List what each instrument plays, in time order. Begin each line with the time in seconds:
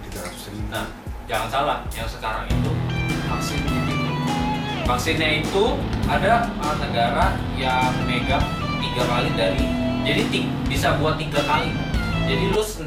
0.16 closed hi-hat
0.75 closed hi-hat
1.34 closed hi-hat
1.91 closed hi-hat
2.50 distorted electric guitar E2 B2, fingered electric bass E2, kick, open hi-hat
2.69 fingered electric bass E2
2.90 lead electric guitar G5
3.09 distorted electric guitar E2 C#3, snare, open hi-hat
3.29 lead electric guitar E5
3.47 distorted electric guitar E2 C#3, lead electric guitar G5
3.58 kick
3.67 distorted electric guitar E2 D3, fingered electric bass E2, lead electric guitar E5, kick, open hi-hat
3.88 lead electric guitar D5
4.09 lead electric guitar B4
4.15 fingered electric bass E2
4.26 distorted electric guitar E2 C#3, lead electric guitar G#4, snare, open hi-hat
4.63 distorted electric guitar E2 C#3, snare
4.85 fingered electric bass A1, distorted electric guitar A2 E3, kick, open hi-hat
5.04 fingered electric bass A1
5.43 distorted electric guitar A2 F#3, snare, open hi-hat
5.81 distorted electric guitar A2 F#3
5.93 kick
6.01 fingered electric bass C#2, distorted electric guitar A2 G3, kick, open hi-hat
6.61 distorted electric guitar A2 F#3, snare, open hi-hat
6.81 fingered electric bass F#1
6.99 distorted electric guitar A2 F#3
7.21 fingered electric bass E1, distorted electric guitar E2 B2, kick, open hi-hat
7.40 fingered electric bass E1
7.62 lead electric guitar G5
7.81 distorted electric guitar E2 C#3, snare, open hi-hat
8.01 lead electric guitar E5
8.20 distorted electric guitar E2 C#3, lead electric guitar G5
8.30 kick
8.40 fingered electric bass E1, distorted electric guitar E2 D3, lead electric guitar E5, kick, open hi-hat
8.61 lead electric guitar D5
8.80 lead electric guitar B4
8.89 fingered electric bass E1
8.99 distorted electric guitar E2 C#3, lead electric guitar E4, snare, open hi-hat
9.37 distorted electric guitar E2 C#3
9.58 fingered electric bass E1, distorted electric guitar E2 B2, kick, open hi-hat
9.78 fingered electric bass E1
10.17 distorted electric guitar E2 C#3, snare, open hi-hat
10.56 distorted electric guitar E2 C#3
10.66 kick
10.75 fingered electric bass G#1, distorted electric guitar E2 D3, kick, open hi-hat
11.34 distorted electric guitar E2 C#3, lead electric guitar E5, snare, open hi-hat
11.53 fingered electric bass G#1, lead electric guitar G5
11.73 distorted electric guitar E2 C#3
11.93 fingered electric bass A1, distorted electric guitar A2 E3, kick, open hi-hat
11.99 lead electric guitar F5
12.13 fingered electric bass A1, lead electric guitar E5
12.33 lead electric guitar B4
12.51 distorted electric guitar A2 F#3, lead electric guitar A4